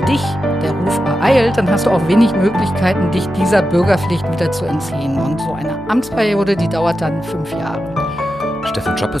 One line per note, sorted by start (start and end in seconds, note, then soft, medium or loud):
0.02 0.42 G1 medium
0.02 0.42 G2 medium
0.02 0.35 A#5 medium
0.23 0.56 G5 medium
0.43 0.82 A#3 medium
0.43 0.82 D4 medium
0.43 0.77 D5 medium
0.65 0.99 G4 medium
0.87 1.24 G3 medium
0.87 1.24 A#3 medium
0.87 1.24 D4 medium
0.87 1.20 A#5 medium
1.06 1.39 D5 medium
1.27 1.68 G1 medium
1.27 1.68 G2 medium
1.27 1.60 A#5 medium
1.47 1.82 G5 medium
1.68 2.08 A#3 medium
1.68 2.09 D4 medium
1.68 2.04 D5 medium
1.90 2.26 G4 medium
2.11 2.51 G3 medium
2.11 2.51 A#3 medium
2.11 2.51 D4 medium
2.11 2.46 A#5 medium
2.34 2.55 D5 medium
2.55 2.95 F#1 medium
2.55 2.95 F#2 medium
2.55 2.88 A5 medium
2.75 3.10 D5 medium
2.95 3.35 A3 medium
2.95 3.35 D4 medium
2.95 3.30 A4 medium
3.17 3.52 F#3 medium
3.39 3.79 A3 medium
3.39 3.78 D4 medium
3.39 3.74 A5 medium
3.60 3.82 D5 medium
3.83 4.24 G1 medium
3.83 4.24 G2 medium
3.83 4.17 G5 medium
4.03 4.38 B5 medium
4.24 4.66 B3 medium
4.24 4.60 E5 medium
4.45 4.83 B4 medium
4.68 5.12 E3 medium
4.68 5.12 B3 medium
4.68 5.07 G5 medium
4.92 5.15 E5 medium
5.16 5.62 A1 medium
5.16 5.63 A2 medium
5.16 5.54 E5 medium
5.39 5.78 A5 medium
5.64 6.08 D4 medium
5.64 6.02 D5 medium
5.87 6.26 A4 medium
6.12 6.54 E3 medium
6.12 6.54 D4 medium
6.12 6.49 E5 medium
6.35 6.58 D5 medium
6.57 7.02 A1 medium
6.57 7.02 A2 medium
6.57 6.94 E5 medium
6.80 7.17 A5 medium
7.05 7.48 C#4 soft
7.05 7.42 C#5 medium
7.28 7.66 A4 medium
7.52 7.94 E3 soft
7.52 7.94 C#4 soft
7.52 7.89 E5 medium
7.74 7.97 C#5 medium
7.96 8.39 D2 medium
7.96 8.17 D5 medium
7.96 8.18 D6 medium
8.18 8.40 C#5 medium
8.18 8.40 C#6 medium
8.40 8.81 A3 soft
8.40 8.81 D4 soft
8.40 8.62 D5 medium
8.40 8.62 D6 medium
8.63 8.84 E5 medium
8.63 8.85 E6 medium
8.86 9.17 F#3 soft
8.86 9.17 A3 soft
8.86 9.17 D4 medium
8.86 9.17 F#5 medium
8.86 9.17 D6 medium
8.86 9.17 F#6 medium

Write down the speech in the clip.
dich der Ruf ereilt, dann hast du auch wenig Möglichkeiten, dich dieser Bürgerpflicht wieder zu entziehen. Und so eine Amtsperiode, die dauert dann fünf Jahre. Steffen Joppe